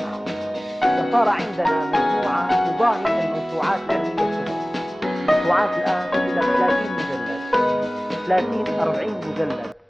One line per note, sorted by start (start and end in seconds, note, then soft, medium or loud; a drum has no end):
0.00 0.25 G#1 loud
0.00 0.84 G#3 medium
0.00 0.24 G#3 medium
0.00 0.84 A#3 medium
0.00 0.83 B3 medium
0.00 0.26 B3 medium
0.00 0.27 D#4 medium
0.00 0.84 F#4 medium
0.00 0.26 A#4 medium
0.00 0.82 F#5 loud
0.12 hi-hat pedal medium
0.12 open hi-hat medium
0.12 shaker medium
0.26 0.53 F#1 loud
0.26 0.54 G#3 medium
0.26 0.55 B3 medium
0.26 0.54 D#4 medium
0.26 0.53 A#4 medium
0.26 snare loud
0.26 hi-hat pedal medium
0.26 open hi-hat medium
0.26 shaker medium
0.41 hi-hat pedal medium
0.41 open hi-hat soft
0.41 shaker medium
0.54 0.81 A#1 medium
0.54 0.82 G#3 soft
0.54 0.82 B3 medium
0.54 0.83 D#4 medium
0.54 0.82 A#4 medium
0.54 hi-hat pedal medium
0.54 open hi-hat medium
0.54 shaker medium
0.69 hi-hat pedal medium
0.69 open hi-hat soft
0.69 shaker soft
0.82 1.22 B1 loud
0.82 1.10 B2 medium
0.82 1.93 D#3 medium
0.82 1.11 D#3 medium
0.82 1.11 F#3 medium
0.82 1.93 B3 medium
0.82 1.11 B3 loud
0.82 1.10 C#4 medium
0.82 1.94 C#4 medium
0.82 1.63 F#4 medium
0.82 1.09 F#4 loud
0.82 1.69 F#5 loud
0.82 kick loud
0.82 hi-hat pedal medium
0.82 open hi-hat loud
0.82 shaker medium
0.97 hi-hat pedal medium
0.97 open hi-hat soft
0.97 shaker medium
1.10 1.37 F#3 medium
1.10 1.38 B3 soft
1.10 1.39 C#4 medium
1.10 1.38 F#4 medium
1.10 hi-hat pedal medium
1.10 open hi-hat medium
1.25 1.64 B1 medium
1.25 hi-hat pedal medium
1.25 open hi-hat medium
1.25 shaker soft
1.38 1.66 F#3 medium
1.38 1.67 B3 medium
1.38 1.66 C#4 medium
1.38 1.65 F#4 medium
1.38 snare loud
1.38 hi-hat pedal medium
1.38 open hi-hat loud
1.38 shaker medium
1.53 hi-hat pedal medium
1.53 shaker soft
1.65 2.19 C#2 medium
1.65 1.94 B3 soft
1.65 1.95 C#4 medium
1.65 1.94 F#4 medium
1.65 1.93 A#4 medium
1.65 1.95 A#5 loud
1.65 kick loud
1.65 hi-hat pedal medium
1.65 open hi-hat medium
1.65 shaker medium
1.69 1.94 F#3 medium
1.80 open hi-hat soft
1.80 shaker medium
1.93 2.23 B2 medium
1.93 2.20 D#3 medium
1.93 2.23 D#3 medium
1.93 2.23 F#3 loud
1.93 2.20 B3 soft
1.93 2.23 B3 loud
1.93 2.20 C#4 medium
1.93 2.22 C#4 loud
1.93 2.20 F#4 loud
1.93 2.47 G#4 medium
1.93 2.46 G#5 loud
1.93 kick medium
1.93 hi-hat pedal medium
1.93 open hi-hat medium
1.93 shaker medium
2.09 hi-hat pedal medium
2.09 shaker medium
2.22 2.75 B1 loud
2.22 2.49 F#3 soft
2.22 2.50 B3 medium
2.22 2.51 C#4 medium
2.22 2.50 F#4 medium
2.22 kick medium
2.22 hi-hat pedal medium
2.22 open hi-hat medium
2.22 shaker medium
2.36 open hi-hat soft
2.36 shaker medium
2.49 2.78 F#3 medium
2.49 2.78 B3 medium
2.49 2.77 C#4 medium
2.49 3.03 F#4 medium
2.49 2.76 F#4 medium
2.49 3.08 F#5 medium
2.49 snare loud
2.49 hi-hat pedal medium
2.49 open hi-hat medium
2.49 shaker medium
2.65 hi-hat pedal medium
2.65 open hi-hat soft
2.65 shaker medium
2.77 3.06 F#3 soft
2.77 3.06 B3 medium
2.77 3.07 C#4 medium
2.77 3.06 F#4 medium
2.77 hi-hat pedal medium
2.77 open hi-hat medium
2.92 hi-hat pedal medium
2.92 open hi-hat soft
2.92 shaker soft
3.05 3.87 E2 loud
3.05 3.34 E3 medium
3.05 3.35 G#3 medium
3.05 3.35 B3 medium
3.05 3.87 E4 medium
3.05 3.34 E4 loud
3.05 3.33 F#4 loud
3.05 3.88 E5 loud
3.05 kick loud
3.05 hi-hat pedal medium
3.05 open hi-hat loud
3.05 shaker medium
3.20 snare soft
3.20 hi-hat pedal medium
3.20 open hi-hat soft
3.20 shaker medium
3.34 3.62 B3 soft
3.34 3.62 E4 soft
3.34 3.62 F#4 medium
3.34 hi-hat pedal medium
3.34 open hi-hat medium
3.49 hi-hat pedal medium
3.49 open hi-hat medium
3.49 shaker medium
3.62 3.90 G#3 medium
3.62 3.91 B3 medium
3.62 3.90 E4 medium
3.62 3.89 F#4 medium
3.62 snare loud
3.62 hi-hat pedal medium
3.62 open hi-hat loud
3.62 shaker medium
3.76 hi-hat pedal medium
3.76 open hi-hat soft
3.76 shaker soft
3.89 4.43 E2 medium
3.89 4.27 F#3 medium
3.89 4.28 G#3 medium
3.89 4.18 B3 medium
3.89 4.17 E4 medium
3.89 4.19 E4 medium
3.89 4.18 F#4 medium
3.89 4.19 E5 medium
3.89 kick medium
3.89 hi-hat pedal medium
3.89 open hi-hat medium
3.89 shaker medium
4.04 hi-hat pedal medium
4.04 open hi-hat soft
4.04 shaker medium
4.18 4.46 E3 medium
4.18 4.46 G#3 medium
4.18 4.47 B3 medium
4.18 4.46 E4 loud
4.18 4.45 F#4 loud
4.18 4.99 G#4 medium
4.18 4.98 G#5 medium
4.18 kick loud
4.18 hi-hat pedal medium
4.18 open hi-hat medium
4.18 shaker medium
4.32 hi-hat pedal medium
4.32 shaker medium
4.46 4.73 B1 loud
4.46 4.73 B3 medium
4.46 4.75 E4 medium
4.46 4.74 F#4 medium
4.46 kick medium
4.46 hi-hat pedal medium
4.46 open hi-hat medium
4.46 shaker medium
4.60 open hi-hat medium
4.60 shaker medium
4.73 5.01 B1 medium
4.73 5.02 G#3 medium
4.73 5.02 B3 medium
4.73 5.03 E4 medium
4.73 5.01 F#4 medium
4.73 snare loud
4.73 hi-hat pedal medium
4.73 open hi-hat medium
4.73 shaker medium
4.88 hi-hat pedal medium
4.88 shaker medium
5.02 5.68 F#2 loud
5.02 5.82 F#3 medium
5.02 5.29 F#3 medium
5.02 5.83 B3 medium
5.02 5.30 B3 medium
5.02 5.30 C#4 medium
5.02 5.83 C#4 medium
5.02 5.30 B4 medium
5.02 kick loud
5.02 crash medium
5.15 open hi-hat soft
5.15 shaker soft
5.28 5.58 F#2 medium
5.28 5.58 C#3 medium
5.28 5.58 F#3 medium
5.28 5.59 B3 medium
5.28 5.58 C#4 loud
5.28 6.11 D#4 medium
5.28 5.57 B4 loud
5.28 6.09 D#5 loud
5.28 hi-hat pedal medium
5.28 open hi-hat loud
5.28 shaker medium
5.44 hi-hat pedal medium
5.44 shaker medium
5.58 5.84 F#3 medium
5.58 5.86 B3 soft
5.58 5.87 C#4 medium
5.58 5.86 B4 medium
5.58 hi-hat pedal medium
5.58 open hi-hat medium
5.72 6.11 B1 medium
5.72 open hi-hat medium
5.72 shaker soft
5.86 6.14 F#3 medium
5.86 6.15 B3 medium
5.86 6.13 C#4 medium
5.86 6.12 B4 medium
5.86 snare loud
5.86 hi-hat pedal medium
5.86 open hi-hat medium
5.86 shaker medium
6.00 hi-hat pedal medium
6.00 open hi-hat soft
6.00 shaker medium
6.12 6.66 B1 medium
6.12 6.39 F#3 medium
6.12 6.39 B3 soft
6.12 6.42 B3 medium
6.12 6.41 C#4 medium
6.12 6.43 C#4 medium
6.12 6.42 B4 medium
6.12 6.42 C#5 loud
6.12 kick loud
6.12 hi-hat pedal medium
6.12 open hi-hat medium
6.12 shaker medium
6.17 6.42 F#3 medium
6.28 hi-hat pedal medium
6.28 open hi-hat medium
6.28 shaker medium
6.40 6.70 F#2 loud
6.40 6.70 C#3 loud
6.40 6.71 F#3 loud
6.40 6.49 B3 medium
6.40 6.71 B3 loud
6.40 6.69 C#4 loud
6.40 6.48 B4 medium
6.40 6.68 B4 loud
6.40 kick loud
6.40 hi-hat pedal medium
6.40 open hi-hat medium
6.40 shaker medium
6.48 6.56 C#5 medium
6.54 6.70 B3 medium
6.54 6.68 B4 medium
6.54 hi-hat pedal medium
6.54 open hi-hat soft
6.54 shaker soft
6.68 7.22 F#2 loud
6.68 6.98 B3 medium
6.68 6.98 C#4 medium
6.68 7.23 C#4 medium
6.68 6.98 B4 medium
6.68 7.21 C#5 loud
6.68 kick medium
6.68 hi-hat pedal medium
6.68 open hi-hat medium
6.68 shaker medium
6.73 6.96 F#3 soft
6.84 hi-hat pedal medium
6.84 open hi-hat medium
6.84 shaker medium
6.98 7.26 F#3 medium
6.98 7.27 B3 medium
6.98 7.25 C#4 medium
6.98 7.24 B4 medium
6.98 snare loud
6.98 hi-hat pedal medium
6.98 open hi-hat medium
6.98 shaker medium
7.12 hi-hat pedal medium
7.12 open hi-hat soft
7.12 shaker medium
7.25 7.54 F#3 medium
7.25 7.53 B3 medium
7.25 7.54 C#4 medium
7.25 7.54 B4 medium
7.25 hi-hat pedal medium
7.25 open hi-hat medium
7.40 hi-hat pedal medium
7.40 open hi-hat soft
7.40 shaker soft
7.53 8.34 G#1 medium
7.53 7.82 G#2 medium
7.53 7.82 D#3 medium
7.53 8.36 G#3 medium
7.53 7.82 G#3 medium
7.53 7.82 B3 loud
7.53 8.36 B3 medium
7.53 7.81 D#4 medium
7.53 9.72 A#4 medium
7.53 7.80 A#4 medium
7.53 9.18 B4 loud
7.53 kick loud
7.53 hi-hat pedal medium
7.53 open hi-hat loud
7.53 shaker medium
7.68 hi-hat pedal medium
7.68 open hi-hat soft
7.68 shaker medium
7.81 8.08 G#3 soft
7.81 8.09 B3 medium
7.81 8.10 D#4 medium
7.81 8.10 A#4 medium
7.81 hi-hat pedal medium
7.81 open hi-hat medium
7.81 shaker medium
7.96 hi-hat pedal medium
7.96 open hi-hat soft
7.96 shaker soft
8.09 8.38 G#3 medium
8.09 8.38 B3 medium
8.09 8.37 D#4 medium
8.09 8.36 A#4 medium
8.09 snare loud
8.09 hi-hat pedal medium
8.09 open hi-hat loud
8.09 shaker medium
8.24 hi-hat pedal medium
8.24 shaker soft
8.37 8.90 G#1 loud
8.37 8.63 G#3 medium
8.37 8.65 G#3 medium
8.37 8.63 A#3 soft
8.37 8.63 B3 medium
8.37 8.66 B3 medium
8.37 8.66 D#4 medium
8.37 8.66 A#4 medium
8.37 kick loud
8.37 hi-hat pedal medium
8.37 open hi-hat medium
8.37 shaker medium
8.52 open hi-hat medium
8.52 shaker medium
8.65 8.94 G#2 medium
8.65 8.94 D#3 medium
8.65 8.94 G#3 medium
8.65 8.94 B3 medium
8.65 8.93 D#4 loud
8.65 8.92 A#4 medium
8.65 kick loud
8.65 high tom medium
8.65 shaker medium
8.80 high tom medium
8.80 shaker medium
8.93 9.20 G#1 medium
8.93 9.20 G#3 soft
8.93 9.21 B3 medium
8.93 9.22 D#4 medium
8.93 9.22 A#4 medium
8.93 mid tom medium
8.93 shaker medium
9.08 mid tom medium
9.08 shaker medium
9.21 9.48 F#1 loud
9.21 9.50 G#3 medium
9.21 9.50 B3 medium
9.21 9.49 D#4 medium
9.21 9.48 A#4 medium
9.21 mid tom medium
9.21 shaker medium
9.36 mid tom medium
9.36 shaker medium
9.49 9.72 A#1 medium
9.49 9.72 G#3 medium
9.49 9.72 B3 medium
9.49 9.72 D#4 medium
9.49 9.72 A#4 medium
9.49 floor tom loud
9.49 shaker soft
9.63 floor tom medium
9.63 shaker soft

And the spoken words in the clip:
لصار عندنا مجموعة تضاهي الموسوعات العلمية الكبرى. الموسوعات الآن لك 30 مجلد 30 40 مجلد